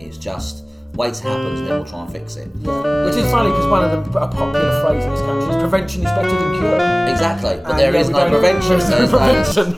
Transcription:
0.00 0.35 D#2 medium
0.38 0.91 D2 medium
0.94 1.48 A2 medium
1.23 1.65 C3 medium
1.23 1.66 C4 medium
1.51 1.93 D2 medium
1.69 1.79 D3 medium
1.69 1.76 D4 medium
1.97 muted upright bass stroke soft
2.08 2.43 A1 medium
2.46 2.54 F#2 soft
2.54 2.63 A2 medium
2.65 2.92 D2 medium
2.65 2.81 C#3 medium
2.65 2.82 C#4 medium
2.83 3.24 D3 medium
2.83 3.25 D4 medium
2.93 3.20 C#2 medium
3.20 3.48 B1 medium
3.20 3.41 B2 medium
3.20 3.41 B3 medium
3.39 3.81 C#3 medium
3.39 3.82 C#4 medium
3.50 3.77 A1 medium
3.78 4.05 G#1 medium
3.78 3.95 D#3 medium
3.78 3.96 D#4 medium
4.06 4.33 B1 medium
4.34 4.61 G1 medium
4.34 4.51 C#3 medium
4.34 4.51 C#4 medium
4.52 4.93 D3 medium
4.52 4.94 D4 loud
4.63 4.78 E1 medium
4.80 muted upright bass stroke soft
4.90 5.17 F#1 medium
4.90 5.10 B2 medium
4.90 5.10 B3 medium
5.09 5.49 C#3 medium
5.09 5.50 C#4 medium
5.18 5.46 A1 medium
5.46 5.73 B1 medium
5.46 5.64 E3 medium
5.46 5.65 E4 medium
5.74 6.02 C#2 medium
6.02 6.30 G#2 medium
6.02 6.19 F3 medium
6.02 6.20 F4 medium
6.20 6.61 F#3 medium
6.20 6.63 F#4 medium
6.31 6.40 F2 medium
6.40 6.50 D#2 medium
6.50 6.59 C2 medium
6.59 6.87 F#2 medium
6.59 6.76 D#3 medium
6.59 6.78 D#4 medium
6.77 7.13 F3 medium
6.77 7.14 F4 loud
6.87 7.15 A#2 medium
7.15 7.43 G2 medium
7.15 7.32 E3 medium
7.15 7.28 E4 medium
7.44 7.71 E2 medium
7.72 8.00 D2 medium
8.01 8.17 B1 medium
8.18 muted upright bass stroke soft
8.28 8.56 F#1 medium
8.28 8.45 A3 medium
8.32 8.46 A4 medium
8.46 8.61 G3 medium
8.46 8.62 G4 medium
8.57 8.84 A1 medium
8.57 8.77 F#3 medium
8.57 8.79 F#4 medium
8.75 8.88 F3 medium
8.75 8.91 F4 medium
8.86 9.13 F1 medium
8.86 9.02 D#3 medium
8.86 9.04 D#4 medium
9.03 9.16 G2 soft
9.07 9.19 G3 medium
9.14 9.41 G1 medium
9.14 9.31 C3 medium
9.14 9.33 C4 medium
9.31 9.44 D#3 medium
9.31 9.46 D#4 loud
9.42 9.52 E1 medium
9.42 9.52 D3 medium
9.42 9.52 D4 medium

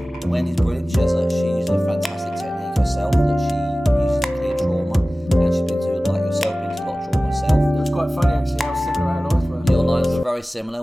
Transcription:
0.00 0.23 C2 medium
0.00 0.89 D3 soft
0.00 0.90 C4 soft
0.00 0.92 E4 soft
0.00 0.93 F4 soft
0.00 0.60 A4 medium
0.00 0.94 D5 medium
0.22 0.56 F2 medium
0.22 closed hi-hat soft
0.58 0.92 E2 medium
0.58 kick medium
0.58 closed hi-hat soft
0.91 3.07 F3 medium
0.91 3.08 C4 soft
0.91 kick medium
0.91 closed hi-hat medium
0.95 1.68 F2 medium
0.95 3.09 G4 soft
0.95 3.11 A4 soft
0.95 1.30 C5 medium
1.01 3.12 D5 medium
1.30 1.66 C5 medium
1.30 closed hi-hat soft
1.67 2.73 G2 medium
1.67 2.05 D5 medium
1.67 closed hi-hat soft
2.03 2.41 F5 medium
2.03 finger snap medium
2.03 closed hi-hat medium
2.40 2.78 G5 medium
2.40 closed hi-hat soft
2.76 3.10 C2 medium
2.76 3.87 F5 medium
2.76 kick medium
2.76 closed hi-hat soft
3.09 5.25 D3 soft
3.09 5.26 C4 soft
3.09 kick medium
3.09 closed hi-hat medium
3.14 3.82 D2 medium
3.14 5.28 D4 soft
3.14 5.29 F4 soft
3.19 5.30 D5 medium
3.50 closed hi-hat soft
3.86 4.59 C2 medium
3.86 4.24 D5 medium
3.86 kick medium
3.86 closed hi-hat soft
4.22 5.04 C5 medium
4.22 finger snap medium
4.22 closed hi-hat medium
4.59 4.92 F2 medium
4.59 closed hi-hat soft
4.94 5.28 E2 medium
4.94 kick medium
4.94 closed hi-hat medium
5.27 7.43 F3 soft
5.27 7.44 C4 soft
5.31 6.05 F2 medium
5.31 7.46 G4 soft
5.31 7.47 A4 soft
5.31 5.65 C5 medium
5.31 kick medium
5.31 closed hi-hat medium
5.37 7.48 D5 medium
5.69 6.06 C5 medium
5.69 closed hi-hat soft
6.04 7.10 G2 medium
6.04 6.43 D5 medium
6.04 closed hi-hat soft
6.41 6.79 F5 loud
6.41 finger snap medium
6.41 closed hi-hat medium
6.77 7.13 G5 medium
6.77 closed hi-hat soft
7.13 7.47 C2 medium
7.13 8.18 G5 loud
7.13 kick medium
7.13 closed hi-hat medium
7.46 9.62 D3 medium
7.46 9.63 C4 medium
7.46 kick medium
7.46 closed hi-hat medium
7.50 8.19 D2 medium
7.50 9.64 D4 soft
7.50 9.66 F4 soft
7.56 9.67 D5 medium
7.86 closed hi-hat soft
8.22 8.95 C2 medium
8.22 8.38 F5 medium
8.22 kick medium
8.22 closed hi-hat soft
8.59 9.37 A5 loud
8.59 finger snap medium
8.59 closed hi-hat medium
8.95 9.28 F2 medium
8.95 closed hi-hat soft
9.30 9.68 E2 medium
9.30 kick medium
9.30 closed hi-hat medium
9.64 10.23 F3 medium
9.64 10.23 C4 medium
9.64 kick medium
9.64 closed hi-hat medium
9.68 10.23 F1 medium
9.68 10.23 G4 medium
9.68 10.23 A4 soft
9.68 10.23 C5 loud
9.74 10.23 D5 medium
10.04 closed hi-hat soft

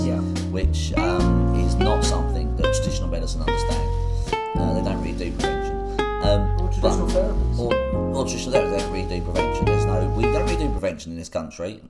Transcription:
0.00 0.59 F2 medium
0.00 1.17 F3 soft
0.00 1.18 C#4 soft
0.00 0.91 D#4 medium
0.00 1.20 D#4 soft
0.00 1.22 A4 soft
0.35 snare soft
0.35 hi-hat pedal soft
0.63 0.89 D#2 medium
0.91 1.17 A1 medium
0.97 1.81 F4 medium
1.18 2.55 A#1 medium
1.18 4.54 F3 soft
1.18 4.55 A#3 soft
1.18 4.55 C#4 soft
1.18 4.56 F4 medium
1.18 brush sweep soft
1.18 snare soft
1.81 2.37 G#4 medium
2.03 snare soft
2.03 hi-hat pedal soft
2.37 2.58 F#4 medium
2.60 2.85 G#1 medium
2.64 3.42 C5 medium
2.87 4.23 F1 medium
2.87 brush sweep soft
3.48 4.32 A#4 medium
3.70 snare soft
3.70 hi-hat pedal soft
4.27 muted upright bass stroke soft
4.27 snare soft
4.33 5.10 A4 medium
4.55 6.19 G1 medium
4.55 6.23 F3 soft
4.55 6.24 A#3 soft
4.55 6.24 C#4 soft
4.55 6.25 G5 soft
4.55 brush sweep soft
5.39 snare soft
5.39 hi-hat pedal soft
5.44 5.99 G4 medium
5.99 7.06 G#4 medium
6.24 7.33 F#1 medium
6.24 brush sweep soft
6.82 7.93 F#3 soft
6.82 7.94 A#3 soft
6.82 7.94 E4 soft
6.82 7.93 G#4 soft
7.08 snare soft
7.08 hi-hat pedal soft
7.36 7.63 A#1 soft
7.64 7.91 C2 medium
7.71 8.55 C5 medium
7.93 9.57 F1 medium
7.93 10.79 F3 soft
7.93 10.79 C4 soft
7.93 9.32 D#4 soft
7.93 10.79 G#4 soft
7.93 brush sweep soft
8.55 9.33 G#4 medium
8.78 snare soft
8.78 hi-hat pedal soft
9.34 10.79 D#4 soft
9.34 10.79 F4 soft
9.34 10.79 A#4 soft
9.34 snare soft
9.39 9.65 A#4 medium
9.62 10.79 G#1 medium
9.62 brush sweep soft
9.67 10.22 G#4 medium
10.23 10.79 G#4 medium
10.46 snare soft
10.46 hi-hat pedal soft

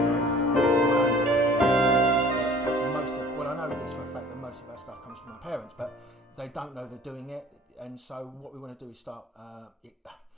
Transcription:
0.00 1.56 A#1 medium
0.00 1.56 A#2 medium
0.00 0.23 D4 medium
0.00 0.24 F4 medium
0.00 0.24 A#4 loud
0.54 1.28 D4 medium
0.54 1.28 F4 medium
0.54 1.57 F4 medium
0.54 0.62 A4 medium
0.54 1.21 C5 medium
0.63 1.32 A#4 medium
1.26 1.58 D5 loud
1.60 3.66 C2 medium
1.60 3.66 C3 medium
1.60 2.33 D#4 medium
1.60 2.33 G4 medium
1.60 2.61 C5 medium
1.60 2.34 C5 medium
1.60 2.30 F5 loud
2.30 2.65 D#5 loud
2.65 3.38 D#4 medium
2.65 3.67 D#4 medium
2.65 3.38 G4 medium
2.65 3.67 G4 medium
2.65 3.44 C5 medium
2.65 3.39 C5 medium
3.69 5.76 F1 medium
3.69 5.76 F2 medium
3.69 4.42 D#4 loud
3.69 4.43 F4 medium
3.69 4.43 A4 medium
3.69 4.43 C5 medium
3.69 4.43 F5 loud
4.75 4.92 A5 medium
4.75 4.91 C6 medium
4.92 5.09 D6 medium
5.10 5.27 C6 medium
5.10 5.26 D#6 medium
5.27 5.44 D6 medium
5.27 5.44 F6 medium
5.45 5.61 C6 medium
5.45 5.62 D#6 medium
5.62 5.96 A5 medium
5.62 5.95 C6 medium
5.78 7.85 A#1 medium
5.78 7.86 A#2 medium
5.78 6.52 F4 loud
5.78 6.52 A#4 medium
5.78 5.87 C5 medium
5.87 6.56 D5 loud
6.82 7.56 F4 medium
6.82 7.19 A#4 medium
6.82 6.91 C5 medium
6.91 7.22 D5 loud
7.19 7.34 G5 medium
7.19 7.36 A#5 medium
7.36 7.53 G5 medium
7.54 7.69 D5 medium
7.54 7.71 F5 medium
7.71 8.05 A#4 medium
7.71 8.05 D5 medium

